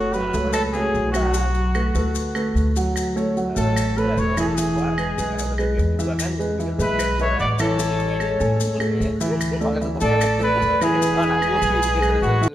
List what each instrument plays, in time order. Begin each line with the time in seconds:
Already playing: upright bass F#1, grand piano A3 A4 C#5, trumpet F#4
0.13 grand piano F#3 F#4 F#5, trumpet B4, maracas
0.34 upright bass C#2, grand piano A3 A4 C#5, maracas
0.53 trumpet A4, claves, maracas
0.73 grand piano A3 F#4 C#5, trumpet G#4, maracas
0.94 upright bass B1, maracas
1.12 grand piano F#3 F#4 F#5, trumpet F#4, claves, maracas
1.34 grand piano F#3 F#4 F#5, maracas
1.55 maracas
1.75 grand piano A3 A4 B4, claves, maracas
1.95 upright bass D2, grand piano A3 A4 B4, maracas
2.15 maracas
2.35 grand piano A3 A4 B4, claves, maracas
2.55 upright bass D2, maracas
2.76 grand piano F#3 F#4 F#5, maracas
2.96 claves, maracas
3.16 grand piano A3 A4 C#5, maracas
3.37 grand piano F#3 F#4 F#5, maracas
3.56 upright bass A1, grand piano A3 A4 C#5, trumpet A4, maracas
3.76 claves, maracas
3.97 grand piano A3 A4 C#5, trumpet B4, maracas
4.17 upright bass E1, trumpet C#5, maracas
4.37 grand piano E3 E4 E5, trumpet G#4, claves, maracas
4.47 trumpet A4
4.55 grand piano E3 E4 E5, trumpet G#4, maracas
4.78 maracas
4.98 grand piano G#3 G#4 B4, claves, maracas
5.18 upright bass B1, grand piano G#3 G#4 B4, maracas
5.39 maracas
5.58 grand piano G#3 G#4 B4, claves, maracas
5.78 upright bass E2, maracas
5.99 grand piano E3 E4 E5, maracas
6.19 claves, maracas
6.39 grand piano G#3 G#4 B4, maracas
6.59 grand piano E3 E4 E5, maracas
6.78 upright bass B1, grand piano G#3 G#4 B4, trumpet B4, flute E5, maracas
6.99 claves, maracas
7.19 grand piano G#3 G#4 B4, trumpet C#5, flute E5, maracas
7.39 upright bass A1, trumpet D5, flute F#5, maracas
7.59 grand piano E3 E4 E5, trumpet A4, flute C#5, claves, maracas
7.79 grand piano E3 E4 E5, maracas
8.00 maracas
8.20 grand piano G#3 G#4 A4, claves, maracas
8.40 upright bass A2, grand piano A3 A4 G#5, maracas
8.60 maracas
8.80 grand piano A3 G#4 A4, claves, maracas
9.00 upright bass D2, maracas
9.20 grand piano E3 E4 E5, maracas
9.41 claves, maracas
9.60 grand piano A3 A4 D5, maracas
9.81 grand piano E3 E4 E5, maracas
10.01 upright bass A1, grand piano A3 A4 D5, trumpet A4, flute D5, maracas
10.21 claves, maracas
10.41 grand piano A3 A4 D5, trumpet B4, flute D5, maracas
10.62 upright bass E1, maracas
10.81 grand piano E3 E4 E5, trumpet G#4, flute B4, claves, maracas
11.01 grand piano E3 E4 E5, maracas
11.23 maracas
11.41 grand piano G#3 B4, claves, maracas
11.62 upright bass B1, grand piano G#3 G#4 B4, maracas
11.83 maracas
12.01 grand piano G#3 G#4 B4, claves, maracas
12.22 upright bass A1, trumpet F#4, flute B4, maracas
12.41 grand piano E3 E4 E5, maracas